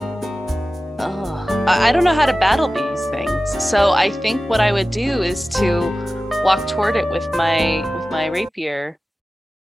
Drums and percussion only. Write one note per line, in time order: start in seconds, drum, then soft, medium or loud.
0.22 shaker medium
0.48 shaker medium
0.74 shaker soft
0.99 shaker soft
1.25 shaker medium
1.49 shaker medium
1.75 shaker soft
2.01 shaker medium
2.26 shaker medium
2.52 shaker medium
2.77 shaker soft
3.02 shaker soft
3.27 shaker medium
3.53 shaker medium
3.78 shaker soft
4.29 shaker medium
4.54 shaker medium
4.80 shaker soft
5.30 shaker medium
5.56 shaker medium
5.82 shaker soft
6.07 shaker medium
6.33 shaker medium
6.59 shaker medium
6.83 shaker soft
7.33 shaker medium
7.59 shaker medium
7.85 shaker soft
8.35 shaker medium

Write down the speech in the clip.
Oh, I I don't know how to battle these things. So I think what I would do is to walk toward it with my with my rapier